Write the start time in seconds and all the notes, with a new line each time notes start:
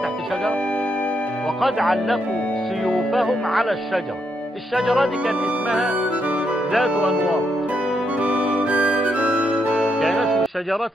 Already playing: A2 B3 D4 B4 B5
0.18 A5
0.25 G2 D4 G4 B4
0.29 G2 B3 D5 G5
1.27 B2
1.72 A2 D4 E4 A4 D5
1.77 A3 D5
2.14 E5
2.21 A2 C#4 E4 A4
2.25 A2 A3 C#5 F#5
2.75 C#3 A3 C#5 E5
3.14 C#5
3.21 D3 A3 D4 F#4 A4 D5 F#5
4.74 B2 F#3 B4 B5
5.10 C#4 C#6
5.23 F#3 D4 F#4 B4 D6
5.72 F#3 D4 F#4 B4 F#6
6.09 E4 E6
6.21 D3 F#3 D4 D6
6.46 B4 B5
6.70 F#3 D4 F#4 A4 A5
7.19 D4 F#4 A4
7.68 G2 B3 C#5 B5
7.73 B4
8.07 C#4 C#6
8.17 B3 D4 G4 D6
8.66 B3 D4 G4 G6
9.04 F#4 F#6
9.13 A2 C#4 E4 E6
9.64 A3 C#4 E4 A4 A5
10.14 A3 C#4 E4